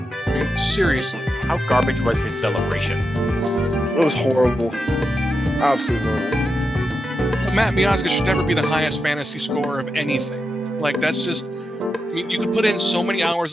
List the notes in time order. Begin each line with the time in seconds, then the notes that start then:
Already playing: C3 G4
0.11 B4 D5, shaker
0.27 A1 G3 B3 C4 G4 A4, kick, closed hi-hat, shaker
0.41 C5, cross-stick, high bongo, high conga, shaker
0.56 G5, closed hi-hat, shaker
0.69 E5, mid tom, high bongo, shaker
0.84 G3 B3 C4 C5, kick, closed hi-hat, high conga, shaker
0.98 G4 D5, shaker
1.13 closed hi-hat, high bongo, shaker
1.27 B4, kick, shaker
1.42 C2 G4, closed hi-hat, high bongo, high conga, shaker
1.56 C5, mid tom, shaker
1.70 A1 G3 C4 G4 G5, cross-stick, shaker
1.85 high bongo, high conga, shaker
2.00 closed hi-hat, shaker
2.13 G1 F3 A#3 G4 A4, kick, high bongo, shaker
2.29 closed hi-hat, high conga, shaker
2.42 A#4, mid tom, shaker
2.57 G1 G3 A#3 F4 G4 A4, closed hi-hat, high bongo, shaker
2.71 D5, cross-stick, high conga, shaker
2.86 G5, closed hi-hat, high bongo, shaker
3.00 kick, shaker
3.15 G3 A#3 F4 A4, closed hi-hat, high conga, shaker
3.28 G4, kick, mid tom, high bongo, shaker
3.42 G3 A#3 F4 G4, closed hi-hat, shaker
3.57 G1 A#4, high bongo, shaker
3.73 D2 G4, closed hi-hat, high conga, shaker
3.86 D5, shaker
4.01 G5, cross-stick, high bongo, shaker
4.15 mid tom, high conga, shaker
4.30 closed hi-hat, high bongo, shaker
4.44 C2 C4 D4 D#4 G4, kick, shaker
4.59 closed hi-hat, high conga, shaker
4.73 G4 C5, high bongo, shaker
4.88 C2 D#3 C4 D4 G4 A#4, kick, closed hi-hat, shaker
5.02 D5, cross-stick, mid tom, high bongo, high conga, shaker
5.17 G5, closed hi-hat, shaker
5.31 A4, shaker
5.46 D#3 C4 D4 D5, kick, closed hi-hat, high bongo, high conga, shaker
5.59 G4 A#4, shaker
5.75 closed hi-hat, high bongo, shaker
5.88 G4 C5, kick, mid tom, shaker
6.04 D#2 G4, closed hi-hat, high conga, shaker
6.17 D5, high bongo, shaker
6.31 B1 D3 B3 C#4 G5 G#5, cross-stick, shaker
6.46 A3 B3 A4, high bongo, high conga, shaker
6.61 closed hi-hat, shaker
6.75 B1 F#4, kick, mid tom, shaker
6.90 closed hi-hat, high bongo, high conga, shaker
7.04 B4, shaker
7.19 B1 D3 B3 C#4 F#4 A4, closed hi-hat, high bongo, shaker
7.32 C#5, cross-stick, high conga, shaker
7.48 F#5, closed hi-hat, shaker
7.61 kick, mid tom, high bongo, shaker
7.76 D3 B3 C#4 A4, closed hi-hat, high conga, shaker
7.90 F#4, kick, high bongo, shaker
8.04 D3 B3 G#5, closed hi-hat, shaker
8.19 B1 D5, shaker
8.34 F#1 C#5, closed hi-hat, high bongo, high conga, shaker
8.47 mid tom, low conga, shaker
8.63 D5, cross-stick, closed hi-hat, high bongo, shaker
8.76 high conga, shaker
8.91 closed hi-hat, low conga, shaker
9.06 C3 A3 G4 B4, shaker
9.21 shaker
9.49 G3 B3 C4 A4, shaker
9.64 cross-stick, shaker
9.79 shaker
10.07 G3 B3 C4 C5, shaker
10.21 shaker
10.36 shaker
10.65 shaker
10.79 shaker
10.93 G3 B3 C4 G4, cross-stick, shaker
11.23 shaker
11.36 F3 A#3 A4, shaker
11.52 shaker
11.80 G3 A#3 F4 A4, shaker
11.94 cross-stick, shaker
12.10 shaker
12.38 G3 A#3 F4 A4, shaker
12.52 shaker
12.66 G3 A#3 F4 G4, shaker
12.96 shaker
13.10 shaker
13.25 cross-stick, shaker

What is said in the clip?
I mean, seriously. How garbage was his celebration? It was horrible, absolutely horrible. But Matt Miazga should never be the highest fantasy scorer of anything. Like that's just. I mean, you could put in so many hours